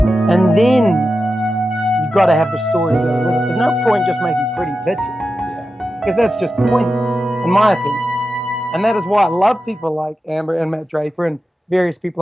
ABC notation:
X:1
M:4/4
L:1/16
Q:"Swing 16ths" 1/4=73
K:B
V:1 name="Soft synth lead"
d3 e f4 f2 e4 f2- | f12 z4 | b16 |]
V:2 name="Grand piano"
z16 | z6 g2 a g g2 f e d2 | z16 |]
V:3 name="Grand piano"
[=A,,=A,Fc]12- [A,,A,Fc]2 [B,,B,^Ad]2- | [B,,B,Ad]12- [B,,B,Ad]2 z2 | [B,,A,B,d]16 |]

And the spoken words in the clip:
And then you got to have the story to go with it. There's no point just making pretty pictures yeah. because that's just pointless, in my opinion. And that is why I love people like Amber and Matt Draper and various people